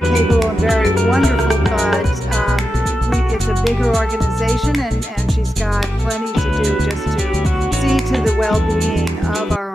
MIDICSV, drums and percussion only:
0, 0, Header, 1, 2, 480
1, 0, Start_track
1, 0, Key_signature, 2, "minor"
1, 0, Tempo, 540541
1, 1813, Time_signature, 4, 2, 24, 8
1, 8489, End_track
2, 0, Start_track
2, 0, Title_t, "Drums"
2, 40, Note_on_c, 9, 82, 21
2, 129, Note_off_c, 9, 82, 0
2, 134, Note_on_c, 9, 75, 77
2, 143, Note_on_c, 9, 82, 73
2, 223, Note_off_c, 9, 75, 0
2, 232, Note_off_c, 9, 82, 0
2, 268, Note_on_c, 9, 36, 99
2, 279, Note_on_c, 9, 82, 30
2, 357, Note_off_c, 9, 36, 0
2, 368, Note_off_c, 9, 82, 0
2, 374, Note_on_c, 9, 26, 81
2, 382, Note_on_c, 9, 82, 44
2, 463, Note_off_c, 9, 26, 0
2, 471, Note_off_c, 9, 82, 0
2, 519, Note_on_c, 9, 82, 20
2, 608, Note_off_c, 9, 82, 0
2, 613, Note_on_c, 9, 36, 96
2, 622, Note_on_c, 9, 82, 74
2, 702, Note_off_c, 9, 36, 0
2, 711, Note_off_c, 9, 82, 0
2, 752, Note_on_c, 9, 75, 84
2, 761, Note_on_c, 9, 82, 32
2, 841, Note_off_c, 9, 75, 0
2, 849, Note_off_c, 9, 82, 0
2, 863, Note_on_c, 9, 82, 46
2, 952, Note_off_c, 9, 82, 0
2, 1001, Note_on_c, 9, 82, 23
2, 1090, Note_off_c, 9, 82, 0
2, 1093, Note_on_c, 9, 36, 58
2, 1094, Note_on_c, 9, 37, 58
2, 1103, Note_on_c, 9, 82, 75
2, 1182, Note_off_c, 9, 36, 0
2, 1183, Note_off_c, 9, 37, 0
2, 1192, Note_off_c, 9, 82, 0
2, 1232, Note_on_c, 9, 37, 59
2, 1240, Note_on_c, 9, 82, 31
2, 1321, Note_off_c, 9, 37, 0
2, 1329, Note_off_c, 9, 82, 0
2, 1335, Note_on_c, 9, 37, 83
2, 1335, Note_on_c, 9, 75, 88
2, 1344, Note_on_c, 9, 82, 48
2, 1424, Note_off_c, 9, 37, 0
2, 1424, Note_off_c, 9, 75, 0
2, 1433, Note_off_c, 9, 82, 0
2, 1470, Note_on_c, 9, 36, 59
2, 1470, Note_on_c, 9, 37, 74
2, 1479, Note_on_c, 9, 82, 21
2, 1558, Note_off_c, 9, 36, 0
2, 1559, Note_off_c, 9, 37, 0
2, 1568, Note_off_c, 9, 82, 0
2, 1584, Note_on_c, 9, 82, 73
2, 1673, Note_off_c, 9, 82, 0
2, 1711, Note_on_c, 9, 37, 89
2, 1720, Note_on_c, 9, 82, 33
2, 1800, Note_off_c, 9, 37, 0
2, 1808, Note_off_c, 9, 82, 0
2, 1813, Note_on_c, 9, 36, 110
2, 1824, Note_on_c, 9, 82, 40
2, 1902, Note_off_c, 9, 36, 0
2, 1912, Note_off_c, 9, 82, 0
2, 1961, Note_on_c, 9, 82, 21
2, 2050, Note_off_c, 9, 82, 0
2, 2065, Note_on_c, 9, 82, 72
2, 2154, Note_off_c, 9, 82, 0
2, 2201, Note_on_c, 9, 82, 29
2, 2290, Note_off_c, 9, 82, 0
2, 2297, Note_on_c, 9, 26, 97
2, 2305, Note_on_c, 9, 82, 38
2, 2385, Note_off_c, 9, 26, 0
2, 2394, Note_off_c, 9, 82, 0
2, 2442, Note_on_c, 9, 82, 21
2, 2530, Note_off_c, 9, 82, 0
2, 2534, Note_on_c, 9, 36, 51
2, 2545, Note_on_c, 9, 82, 73
2, 2623, Note_off_c, 9, 36, 0
2, 2634, Note_off_c, 9, 82, 0
2, 2682, Note_on_c, 9, 82, 31
2, 2771, Note_off_c, 9, 82, 0
2, 2774, Note_on_c, 9, 36, 115
2, 2785, Note_on_c, 9, 82, 44
2, 2863, Note_off_c, 9, 36, 0
2, 2874, Note_off_c, 9, 82, 0
2, 2921, Note_on_c, 9, 82, 23
2, 3010, Note_off_c, 9, 82, 0
2, 3025, Note_on_c, 9, 82, 70
2, 3114, Note_off_c, 9, 82, 0
2, 3161, Note_on_c, 9, 82, 33
2, 3250, Note_off_c, 9, 82, 0
2, 3257, Note_on_c, 9, 26, 99
2, 3265, Note_on_c, 9, 82, 43
2, 3346, Note_off_c, 9, 26, 0
2, 3354, Note_off_c, 9, 82, 0
2, 3401, Note_on_c, 9, 82, 21
2, 3490, Note_off_c, 9, 82, 0
2, 3494, Note_on_c, 9, 36, 91
2, 3501, Note_on_c, 9, 82, 73
2, 3583, Note_off_c, 9, 36, 0
2, 3590, Note_off_c, 9, 82, 0
2, 3639, Note_on_c, 9, 82, 33
2, 3728, Note_off_c, 9, 82, 0
2, 3733, Note_on_c, 9, 36, 104
2, 3742, Note_on_c, 9, 82, 43
2, 3822, Note_off_c, 9, 36, 0
2, 3831, Note_off_c, 9, 82, 0
2, 3881, Note_on_c, 9, 82, 21
2, 3969, Note_off_c, 9, 82, 0
2, 3983, Note_on_c, 9, 82, 71
2, 4072, Note_off_c, 9, 82, 0
2, 4120, Note_on_c, 9, 82, 29
2, 4208, Note_off_c, 9, 82, 0
2, 4215, Note_on_c, 9, 26, 98
2, 4224, Note_on_c, 9, 82, 41
2, 4304, Note_off_c, 9, 26, 0
2, 4313, Note_off_c, 9, 82, 0
2, 4358, Note_on_c, 9, 82, 22
2, 4447, Note_off_c, 9, 82, 0
2, 4461, Note_on_c, 9, 82, 75
2, 4549, Note_off_c, 9, 82, 0
2, 4598, Note_on_c, 9, 82, 32
2, 4687, Note_off_c, 9, 82, 0
2, 4694, Note_on_c, 9, 36, 123
2, 4701, Note_on_c, 9, 82, 46
2, 4783, Note_off_c, 9, 36, 0
2, 4790, Note_off_c, 9, 82, 0
2, 4838, Note_on_c, 9, 82, 23
2, 4927, Note_off_c, 9, 82, 0
2, 4941, Note_on_c, 9, 82, 72
2, 5029, Note_off_c, 9, 82, 0
2, 5080, Note_on_c, 9, 82, 31
2, 5169, Note_off_c, 9, 82, 0
2, 5175, Note_on_c, 9, 26, 100
2, 5183, Note_on_c, 9, 82, 46
2, 5263, Note_off_c, 9, 26, 0
2, 5272, Note_off_c, 9, 82, 0
2, 5320, Note_on_c, 9, 82, 20
2, 5409, Note_off_c, 9, 82, 0
2, 5423, Note_on_c, 9, 82, 71
2, 5512, Note_off_c, 9, 82, 0
2, 5560, Note_on_c, 9, 82, 35
2, 5649, Note_off_c, 9, 82, 0
2, 5654, Note_on_c, 9, 36, 115
2, 5662, Note_on_c, 9, 82, 42
2, 5743, Note_off_c, 9, 36, 0
2, 5751, Note_off_c, 9, 82, 0
2, 5798, Note_on_c, 9, 82, 21
2, 5886, Note_off_c, 9, 82, 0
2, 5899, Note_on_c, 9, 82, 76
2, 5988, Note_off_c, 9, 82, 0
2, 6037, Note_on_c, 9, 82, 33
2, 6126, Note_off_c, 9, 82, 0
2, 6134, Note_on_c, 9, 26, 97
2, 6142, Note_on_c, 9, 82, 42
2, 6223, Note_off_c, 9, 26, 0
2, 6231, Note_off_c, 9, 82, 0
2, 6278, Note_on_c, 9, 82, 21
2, 6367, Note_off_c, 9, 82, 0
2, 6374, Note_on_c, 9, 36, 60
2, 6382, Note_on_c, 9, 82, 76
2, 6463, Note_off_c, 9, 36, 0
2, 6471, Note_off_c, 9, 82, 0
2, 6517, Note_on_c, 9, 82, 30
2, 6606, Note_off_c, 9, 82, 0
2, 6614, Note_on_c, 9, 36, 124
2, 6621, Note_on_c, 9, 82, 45
2, 6703, Note_off_c, 9, 36, 0
2, 6710, Note_off_c, 9, 82, 0
2, 6758, Note_on_c, 9, 82, 23
2, 6847, Note_off_c, 9, 82, 0
2, 6861, Note_on_c, 9, 82, 72
2, 6950, Note_off_c, 9, 82, 0
2, 6998, Note_on_c, 9, 82, 33
2, 7087, Note_off_c, 9, 82, 0
2, 7094, Note_on_c, 9, 26, 97
2, 7103, Note_on_c, 9, 82, 45
2, 7183, Note_off_c, 9, 26, 0
2, 7192, Note_off_c, 9, 82, 0
2, 7240, Note_on_c, 9, 82, 22
2, 7328, Note_off_c, 9, 82, 0
2, 7334, Note_on_c, 9, 36, 97
2, 7344, Note_on_c, 9, 82, 77
2, 7422, Note_off_c, 9, 36, 0
2, 7433, Note_off_c, 9, 82, 0
2, 7482, Note_on_c, 9, 82, 35
2, 7570, Note_off_c, 9, 82, 0
2, 7573, Note_on_c, 9, 36, 116
2, 7586, Note_on_c, 9, 82, 43
2, 7662, Note_off_c, 9, 36, 0
2, 7675, Note_off_c, 9, 82, 0
2, 7724, Note_on_c, 9, 82, 22
2, 7812, Note_off_c, 9, 82, 0
2, 7827, Note_on_c, 9, 82, 75
2, 7916, Note_off_c, 9, 82, 0
2, 7963, Note_on_c, 9, 82, 31
2, 8052, Note_off_c, 9, 82, 0
2, 8057, Note_on_c, 9, 26, 91
2, 8066, Note_on_c, 9, 82, 42
2, 8146, Note_off_c, 9, 26, 0
2, 8155, Note_off_c, 9, 82, 0
2, 8200, Note_on_c, 9, 82, 22
2, 8289, Note_off_c, 9, 82, 0
2, 8304, Note_on_c, 9, 82, 77
2, 8393, Note_off_c, 9, 82, 0
2, 8442, Note_on_c, 9, 82, 30
2, 8489, Note_off_c, 9, 82, 0
2, 8489, End_track
0, 0, End_of_file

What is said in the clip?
capable and very wonderful, but um, we, it's a bigger organization, and, and she's got plenty to do just to see to the well being of our